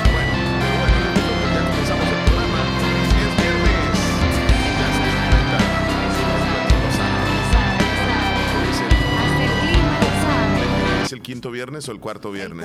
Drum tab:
CC |----------------|----------------|x---------------|----------------|
HH |o---o---o---o---|o---o---o-------|----o---o---o---|o---o---o---o---|
SD |--------o-----o-|--------o---o---|--------o-------|--------o-----o-|
T2 |----------------|--------------o-|----------------|----------------|
FT |----------------|---------------o|----------------|----------------|
BD |o-----o---------|o-----o---o-----|o-----o---------|o-----o---------|

CC |----------------|
HH |o---o---o---o---|
SD |--------o-----o-|
T2 |----------------|
FT |----------------|
BD |o-----o---------|